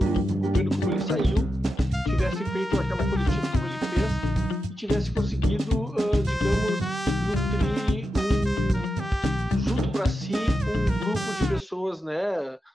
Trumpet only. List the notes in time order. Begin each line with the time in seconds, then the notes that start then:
1.93 F5
2.08 D#5
2.20 C5
2.36 A#4
3.17 G4
3.28 F4
3.56 D#4
6.28 C5
6.81 G4
7.36 F4
7.64 C4
8.17 D#5
8.45 C5
8.74 A#4
9.00 G4
10.34 D#5
10.62 C5
10.89 A#4
11.16 G4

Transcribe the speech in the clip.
do governo como ele saiu, tivesse feito aquela coletiva como ele fez e tivesse conseguido, uh, digamos, nutrir um junto para si um grupo de pessoas, né,